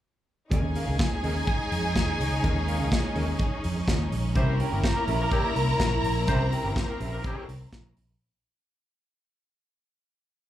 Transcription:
0.50 D#2 G#3 C#4 D#4 G#4 A#4 D#5 G#5, kick, closed hi-hat
0.64 muted clean electric guitar stroke
0.75 C#4 G#4 A#4 F5, open hi-hat
0.87 C#2 C#4 G#4 A#4 F5
0.99 kick, snare, closed hi-hat
1.12 muted clean electric guitar stroke
1.23 D#2 C#4 G#4 A#4 D#5, open hi-hat
1.36 muted clean electric guitar stroke
1.47 muted clean electric guitar stroke, kick, closed hi-hat
1.60 muted clean electric guitar stroke
1.72 F2, open hi-hat
1.84 muted clean electric guitar stroke
1.95 D#2, muted clean electric guitar stroke, kick, snare, closed hi-hat
2.07 muted clean electric guitar stroke
2.20 C#2, open hi-hat
2.31 muted clean electric guitar stroke
2.43 D#2 C#4 G#4 A#4 D#5, kick, closed hi-hat
2.55 muted clean electric guitar stroke
2.67 C#4 G#4 A#4 F5, open hi-hat
2.78 C#2 C#4 G#4 A#4 F5
2.91 muted clean electric guitar stroke, kick, snare, closed hi-hat
3.04 muted clean electric guitar stroke
3.16 D#2 C#4 G#4 A#4 D#5, open hi-hat
3.28 muted clean electric guitar stroke
3.39 muted clean electric guitar stroke, kick, closed hi-hat
3.52 muted clean electric guitar stroke
3.64 F2, open hi-hat
3.76 muted clean electric guitar stroke
3.88 D#2, muted clean electric guitar stroke, kick, snare, closed hi-hat
4.00 muted clean electric guitar stroke
4.12 A#1, open hi-hat
4.24 muted clean electric guitar stroke
4.35 C2 A#3 C4 C#4 E4 G4 A#4 C5 E5 A#5, kick, closed hi-hat
4.47 muted clean electric guitar stroke
4.60 C#4 G4 A#4 G5, open hi-hat
4.72 G1 A#3 C#4 E4 G4 A#4 G5
4.84 C4 E4 G4 C5, muted clean electric guitar stroke, kick, snare, closed hi-hat
4.96 A#3 E4 G4 A#4, muted clean electric guitar stroke
5.07 A#1 C#4 G4 A#4 E5, open hi-hat
5.20 A#3 E4 G4 A#4, muted clean electric guitar stroke
5.31 G3 C#4 E4 G4, muted clean electric guitar stroke, kick, closed hi-hat
5.46 muted clean electric guitar stroke
5.56 C2, open hi-hat
5.69 muted clean electric guitar stroke
5.80 A#1, muted clean electric guitar stroke, kick, snare, closed hi-hat
5.93 muted clean electric guitar stroke
6.04 A#1, open hi-hat
6.16 muted clean electric guitar stroke
6.27 C2 C4 C#4 E4 G4 A#4 C5 E5, kick, closed hi-hat
6.41 muted clean electric guitar stroke
6.52 C#4 G4 A#4 G5, open hi-hat
6.64 G1 A#3 C#4 E4 G4 A#4 G5
6.76 C4 E4 G4 C5, kick, snare, closed hi-hat
6.89 A#3 E4 G4 A#4, muted clean electric guitar stroke
7.00 A#1 C#4 G4 A#4 E5, open hi-hat
7.13 A#3 E4 G4 A#4, muted clean electric guitar stroke
7.24 G3 C#4 E4 G4, muted clean electric guitar stroke, kick, closed hi-hat
7.36 muted clean electric guitar stroke
7.48 C2, open hi-hat
7.62 muted clean electric guitar stroke
7.73 A#1, muted clean electric guitar stroke, kick, snare, closed hi-hat
7.87 muted clean electric guitar stroke
7.97 A#1, open hi-hat
8.11 muted clean electric guitar stroke

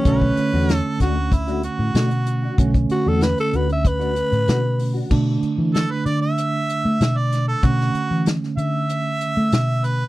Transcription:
Already playing: C#4
0.05 B1 D3 A3 C#4 D4 F#4 B4, kick, closed hi-hat
0.21 muted clean electric guitar stroke, kick
0.37 muted clean electric guitar stroke, closed hi-hat
0.53 E2 A3 D4 F#4
0.69 snare, closed hi-hat
0.75 A4
0.85 muted clean electric guitar stroke
0.99 D2 A3 D4 F#4, kick, snare, closed hi-hat
1.16 muted clean electric guitar stroke
1.31 E4, muted clean electric guitar stroke, kick, closed hi-hat
1.47 A3 D4 F#4, closed hi-hat
1.63 F#4, muted clean electric guitar stroke, closed hi-hat
1.79 A2
1.94 B2 A3 D4 F#4, snare, closed hi-hat
2.10 muted clean electric guitar stroke, closed hi-hat
2.26 muted clean electric guitar stroke, closed hi-hat
2.42 D4 F#4
2.58 B1 D3 A3 C#4, kick, closed hi-hat
2.74 muted clean electric guitar stroke, kick, closed hi-hat
2.89 F#4, muted clean electric guitar stroke, closed hi-hat
3.05 E2 A3 D4 F#4 A4
3.21 B4, snare, closed hi-hat
3.37 A4, muted clean electric guitar stroke, closed hi-hat
3.52 D2 A3 D4 F#4 B4, closed hi-hat
3.69 E5, muted clean electric guitar stroke, closed hi-hat
3.84 B4, muted clean electric guitar stroke, kick, closed hi-hat
3.99 A3 D4 F#4, closed hi-hat
4.15 muted clean electric guitar stroke, closed hi-hat
4.32 A2, closed hi-hat
4.47 B2 A3 D4 F#4, snare, closed hi-hat
4.78 muted clean electric guitar stroke, open hi-hat
4.93 D4 F#4
5.10 B2 D3 A3 D4, kick, crash
5.43 muted fingered electric bass stroke, closed hi-hat
5.58 E3
5.74 A4, snare, closed hi-hat
5.91 B4
6.06 D3 D5, closed hi-hat
6.22 E5
6.38 closed hi-hat
6.69 closed hi-hat
6.85 A3
7.00 B2, snare, closed hi-hat
7.17 D5
7.32 snare, closed hi-hat
7.48 A4
7.63 B2 D3 A3 C#4 F#4, kick, closed hi-hat
7.81 snare
7.94 muted fingered electric bass stroke, closed hi-hat
8.11 E3
8.26 snare, closed hi-hat
8.44 snare
8.57 D3 E5, closed hi-hat
8.89 closed hi-hat
9.21 closed hi-hat
9.37 A3
9.52 B2, snare, closed hi-hat
9.84 B4, closed hi-hat

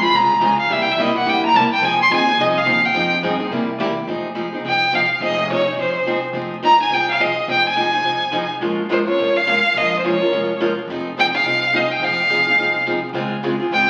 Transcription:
Already playing: A#1
0.01 C4 F4 G#4 B5
0.11 C2 C#3 G#3 C4 F4 G#4
0.16 A#5
0.40 C#2 C#3 G#3 C4 F4 G#4
0.60 F5
0.68 C2 C3 G3 A#3 E4 G4 E5
0.82 G5
0.91 E5
0.96 B1 C3 G3 A#3 E4 G4
1.02 D#5
1.14 A#3 E4 G4 F#5
1.25 A#1 C3 G3 A#3 E4 G4
1.30 G5
1.46 A#5
1.54 C2 C3 G3 A#3 E4 G4 A5
1.73 G5
1.81 F2 F3 C4 D#4 G#4 G#5
2.02 C6
2.09 D#2 F3 C4 D#4 G#4
2.14 G#5
2.27 C4 D#4 G#4
2.38 C2 F3 C4 D#4 G#4 D#5
2.58 F5
2.66 D#2 F3 C4 D#4 G#4
2.85 G5
2.94 F2 F3 C4 D#4 G#4
3.22 G2 F3 C4 D#4 G#4
3.40 C4 D#4 G#4
3.50 C2 C3 G3 A#3 E4 G4
3.78 E2 C3 G3 A#3 E4 G4
4.07 F1 F3 C4 D#4 G#4
4.35 F3 C4 D#4 G#4
4.53 C4 D#4 G#4
4.64 C2 F3 C4 D#4 G#4 G5
4.93 F3 C4 D#4 G#4 F5
5.20 F1 F3 C4 D#4 G#4 D#5
5.50 F3 C4 D#4 G#4 C#5
5.67 C4 D#4 G#4
5.76 C2 F3 C4 D#4 G#4
5.80 C5
6.06 F3 C4 D#4 G#4
6.33 F1 F3 C4 D#4 G#4
6.63 F3 C4 D#4 G#4 A#5
6.80 C4 D#4 G#4 G#5
6.90 C2 F3 C4 D#4 G#4 G5
7.11 F5
7.19 F3 C4 D#4 G#4 D#5
7.47 F1 F3 C4 D#4 G#4 G5
7.69 G#5
7.76 F3 C4 D#4 G#4
7.93 C4 D#4 G#4
8.03 C2 F3 C4 D#4 G#4
8.32 F3 C4 D#4 G#4
8.60 A#1 F3 G#3 C#4 F4 A#4
8.89 F3 G#3 C#4 F4 A#4 C5
9.06 C#4 F4 A#4 C#5
9.18 F1 F3 G#3 C#4 F4 A#4
9.37 F5
9.47 F3 G#3 C#4 F4 A#4
9.74 A#1 F3 G#3 C#4 F4 A#4 D#5
9.99 C5
10.04 F3 G#3 C#4 F4 A#4 C#5
10.21 C#4 F4 A#4
10.32 F1 F3 G#3 C#4 F4 A#4
10.61 F3 G#3 C#4 F4 A#4
10.87 F1 F3 C4 D#4 G#4
11.18 F3 C4 D#4 G#4 G5
11.34 C4 D#4 G#4 F5
11.43 C2 F3 C4 D#4 G#4
11.73 F3 C4 D#4 G#4 D#5
11.91 G5
12.00 F1 F3 C4 D#4 G#4
12.04 F5
12.29 F3 C4 D#4 G#4
12.47 C4 D#4 G#4
12.56 C2 F3 C4 D#4 G#4
12.87 F3 C4 D#4 G#4
13.13 C#2 C#3 G#3 C4 F4 G#4
13.43 C#3 G#3 C4 F4 G#4
13.60 C4 F4 G#4
13.70 G#1 C#3 G#3 C4 F4 G#4 G5

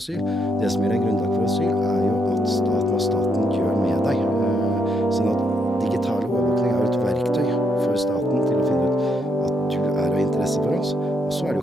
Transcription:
0.13 G2 G3 B3 D4
0.70 G4
2.27 A3 F#4
2.79 B3
3.31 A#3 C4 E4
4.32 A#3
5.30 C4
6.26 B2 G3 B3 G4
6.73 C5
7.22 G3 D4 B4
7.77 D4
8.20 C3 G3 D#4 A4
8.71 C4
9.20 D3 G3 G4
9.24 B3
10.29 A3
10.83 G3
11.38 F#3

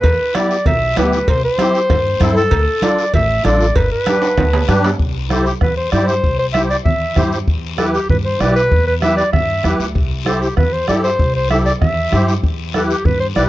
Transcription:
Already playing: B4
0.04 E2, bombo low, cowbell, high conga, long guiro
0.35 B3 E4 G4 D5, bombo rim, cowbell, high conga, short guiro
0.51 short guiro
0.66 B1 E5, bombo low, cowbell, high conga, low conga, long guiro
0.96 D2 B3 E4 G4 B4, bombo rim, cowbell, high conga, low timbale, short guiro
1.13 short guiro
1.28 C2 C5, bombo low, cowbell, high conga, long guiro
1.45 C5
1.58 C4 E4 G4, bombo rim, cowbell, high conga, short guiro
1.75 short guiro
1.90 G2, bombo low, bombo rim, cowbell, high conga, low conga, long guiro
2.20 G2 C4 E4 A4, bombo low, bombo rim, cowbell, high conga, short guiro
2.36 A4, short guiro
2.51 D2, bombo low, cowbell, high conga, long guiro
2.82 D4 F4 A4 D5, bombo rim, cowbell, high conga, short guiro
2.99 short guiro
3.14 A1 E5, bombo low, cowbell, high conga, low conga, long guiro
3.44 A1 D4 F4 A4 D5, bombo rim, cowbell, high conga, short guiro
3.61 short guiro
3.75 G1 B4, bombo low, cowbell, high conga, long guiro
3.92 B4
4.06 D4 G4 B4, bombo rim, cowbell, high conga, short guiro
4.22 high timbale, short guiro
4.38 D2, bombo low, bombo rim, cowbell, high conga, low conga, high timbale, long guiro
4.53 low timbale
4.68 G2 D4 G4 B4, bombo rim, cowbell, high conga, short guiro
4.84 low timbale, short guiro
4.99 C2, bombo low, high conga, long guiro
5.30 E4 G4 A4 C5, bombo rim, high conga, short guiro
5.46 G4, short guiro
5.61 E2 B4, bombo low, bombo rim, high conga, low conga, long guiro
5.77 C5
5.92 G2 E4 G4 C5 D5, bombo rim, high conga, short guiro
6.08 C5, short guiro
6.23 C2, bombo low, high conga, long guiro
6.39 C5
6.54 E4 G4 C5 E5, bombo rim, high conga, short guiro
6.70 D5, short guiro
6.85 E2 E5, bombo low, high conga, low conga, long guiro
7.16 G2 E4 G4 C5, bombo low, bombo rim, high conga, low conga, short guiro
7.32 short guiro
7.47 E2, bombo low, high conga, long guiro
7.78 E4 G4 A4 B4, bombo rim, high conga, short guiro
7.94 G4, short guiro
8.09 G2 B4, bombo low, high conga, low conga, long guiro
8.25 C5
8.40 B1 E4 G4 B4 D5, bombo rim, high conga, short guiro
8.56 B4, short guiro
8.71 E2, bombo low, high conga, long guiro
8.87 B4
9.02 E4 G4 B4 E5, bombo rim, high conga, short guiro
9.17 D5, short guiro
9.32 G2 E5, bombo low, bombo rim, high conga, low conga, long guiro
9.64 E2 E4 G4 B4, bombo rim, high conga, short guiro
9.80 D2, short guiro
9.95 C2, bombo low, high conga, long guiro
10.26 E4 G4 A4 C5, bombo rim, high conga, short guiro
10.42 G4, short guiro
10.57 E2 B4, bombo low, bombo rim, high conga, low conga, long guiro
10.73 C5
10.88 G2 E4 G4 A4 D5, bombo rim, high conga, short guiro
11.04 C5, short guiro
11.19 C2, bombo low, high conga, long guiro
11.35 C5
11.50 E4 G4 A4 E5, bombo rim, high conga, short guiro
11.66 D5, short guiro
11.81 E2 E5, bombo low, bombo rim, high conga, low conga, long guiro
12.12 G2 E4 G4 C5, bombo rim, high conga, short guiro
12.28 short guiro
12.43 E2, bombo low, high conga, long guiro
12.74 E4 G4 A4 B4, bombo rim, high conga, short guiro
12.90 G4, short guiro
13.05 G2 B4, bombo low, high conga, low conga, long guiro
13.20 C5
13.36 B1 E4 G4 B4 D5, bombo rim, high conga, short guiro

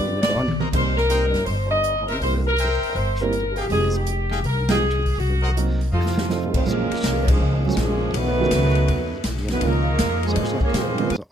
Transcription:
Already playing: G3 B3 D4 F4 B4 D5
0.00 G1
0.21 D5, snare, ride
0.34 B1
0.48 high tom
0.60 A#4 C5 D#5 A#5, high tom
0.72 C2 G3 A#3 C4 D#4 A#4 C5, kick, crash
0.97 A#4, snare
1.09 G3 A#3 C4 D#4 A#4 C5 D#5 G5, closed hi-hat
1.34 G2, snare, open hi-hat
1.44 G1 C5, kick, open hi-hat
1.69 D#5
1.84 closed hi-hat
2.07 A#4 C5 E5 A#5, open hi-hat
2.21 C2 G3 A#3 C4 E4 A#4 C5, kick, open hi-hat
2.46 A#4
2.58 A#4 C5 E5 G5, closed hi-hat
2.83 open hi-hat
2.95 G1 C5, kick, open hi-hat
3.20 G3 A#3 C4 E4 A#4
3.33 closed hi-hat
3.56 G4 G#4 D#5 F5 G5, open hi-hat
3.69 F1 F3 G#3 C4 D#4 G4 G#4, kick, open hi-hat
3.95 G4
4.07 closed hi-hat
4.31 G#4 D#5 F5 G5, snare
4.43 C2 A#4, kick, open hi-hat
4.68 F3 G#3 C4 D#4 G4 G#4 D#5 F5 G5, snare, ride
5.06 kick, open hi-hat
5.18 C2 F#4, kick, open hi-hat
5.42 A#4 C5 D#5 F#5
5.57 F#3 A#3 C4 D#4 A#4, closed hi-hat
5.81 open hi-hat
5.91 F2 A2 C3 F3 F4 A4 C5 D#5 F5
6.06 snare
6.18 snare
6.30 F3 A3 C4 D#4 A4, snare
6.54 A1 D#3 A3 C4 D#4 F4 C5, kick, crash
6.66 A#1 C#3 F3 G#3 A#3 C#4 F4 G#4 A#4, kick
6.91 muted upright bass stroke, ride
7.03 C2, kick, snare, hi-hat pedal, ride
7.28 C#3 F3 G#3 A#3 C#4 G#4, kick, crash
7.40 C#2
7.64 D#3 F3 F#3 G#3 A#3 C4 C#4 F#4 G#4
7.76 A#1 C#3 F3 G#3 A#3 C#4 G#4, kick, snare, hi-hat pedal, ride
8.13 B1 D#3 F#3 B3, kick, ride
8.17 A3 D#4 F#4 B4
8.40 D#3 A3 B3 C#4 F#4
8.51 C#2, kick, snare, hi-hat pedal, ride
8.75 ride
8.88 D#2, kick, ride
9.24 B1, kick, snare, hi-hat pedal, ride
9.37 snare
9.48 D#3 F#3 A3 B3 D#4 F#4 B4, snare, ride
9.61 C#2 A#2 D#3 F3 G#3 A#3 C#4 D#4 F4 A#4, kick, ride
9.99 F2, kick, snare, hi-hat pedal, ride
10.23 A#2 F3 G#3 A#3 D#4 G#4, ride
10.36 G#2, kick, ride
10.60 G#3 A#3 C#4 F4 G#4 C#5, muted upright bass stroke, kick
10.73 A#2 F3 G#3 A#3 C4 F4 G#4 C5, kick, snare, hi-hat pedal, ride
10.98 D#3 F3 G#3 B3 F4, ride
11.10 F2 D#3 G#3 B3 D#4 F4 B4, kick, ride

